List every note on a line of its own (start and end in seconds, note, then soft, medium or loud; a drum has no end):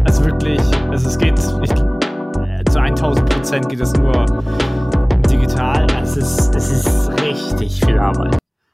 0.07 1.19 E1 loud
0.07 0.98 E3 medium
0.07 0.98 G3 medium
0.07 0.98 B3 medium
0.07 0.98 D4 medium
0.07 0.98 F#4 loud
0.07 kick loud
0.07 closed hi-hat medium
0.40 closed hi-hat medium
0.58 kick loud
0.58 closed hi-hat medium
0.72 snare loud
0.72 closed hi-hat loud
1.04 1.65 E3 medium
1.04 1.65 G3 medium
1.04 1.65 B3 medium
1.04 1.65 D4 medium
1.04 1.65 F#4 loud
1.04 closed hi-hat medium
1.23 kick loud
1.37 1.67 F#1 loud
1.37 closed hi-hat medium
1.67 2.44 E3 medium
1.67 2.44 G3 medium
1.67 2.44 B3 medium
1.67 2.44 D4 medium
1.67 2.45 F#4 loud
1.67 kick loud
1.67 closed hi-hat medium
2.02 snare loud
2.02 closed hi-hat medium
2.34 2.64 F#1 medium
2.34 closed hi-hat medium
2.66 3.27 B1 loud
2.66 3.71 B2 medium
2.66 3.71 E3 medium
2.66 3.71 A3 medium
2.66 3.71 C#4 medium
2.66 3.72 D4 medium
2.66 3.72 F#4 loud
2.66 kick loud
2.66 closed hi-hat medium
2.98 closed hi-hat medium
3.17 kick loud
3.17 closed hi-hat medium
3.31 snare loud
3.31 closed hi-hat loud
3.63 closed hi-hat medium
3.80 3.94 B1 medium
3.80 4.39 B2 medium
3.80 4.40 E3 medium
3.80 4.40 A3 medium
3.80 4.40 C#4 medium
3.80 4.40 D4 medium
3.80 4.40 F#4 loud
3.95 kick loud
3.95 closed hi-hat medium
4.14 kick medium
4.27 4.57 A1 loud
4.27 closed hi-hat medium
4.46 5.04 B2 loud
4.46 5.05 E3 medium
4.46 5.05 A3 medium
4.46 5.05 C#4 medium
4.46 5.05 D4 medium
4.46 5.05 F#4 loud
4.60 4.89 B1 loud
4.60 snare loud
4.60 closed hi-hat medium
4.92 5.22 B1 medium
4.92 kick loud
4.92 closed hi-hat medium
5.11 kick loud
5.23 6.35 E1 loud
5.23 6.14 E3 loud
5.23 6.14 G3 medium
5.23 6.14 B3 medium
5.23 6.14 D4 medium
5.23 6.14 F#4 loud
5.23 kick loud
5.23 closed hi-hat medium
5.57 closed hi-hat medium
5.75 kick medium
5.75 closed hi-hat medium
5.89 snare loud
5.89 closed hi-hat loud
6.21 6.81 E3 medium
6.21 6.81 G3 medium
6.21 6.81 B3 medium
6.21 6.81 D4 medium
6.21 6.82 F#4 loud
6.21 closed hi-hat medium
6.39 kick loud
6.53 6.83 F#1 loud
6.53 closed hi-hat medium
6.84 7.60 E3 medium
6.84 7.60 G3 medium
6.84 7.60 B3 medium
6.84 7.61 D4 loud
6.84 7.61 F#4 loud
6.84 kick medium
6.84 closed hi-hat medium
7.18 snare loud
7.18 closed hi-hat medium
7.50 7.80 F#1 loud
7.50 closed hi-hat medium
7.82 8.39 B1 loud
7.82 8.39 B2 medium
7.82 8.39 E3 medium
7.82 8.39 A3 medium
7.82 8.39 C#4 medium
7.82 8.39 D4 medium
7.82 8.39 F#4 loud
7.82 kick loud
7.82 closed hi-hat medium
8.14 closed hi-hat medium
8.33 kick loud
8.33 closed hi-hat medium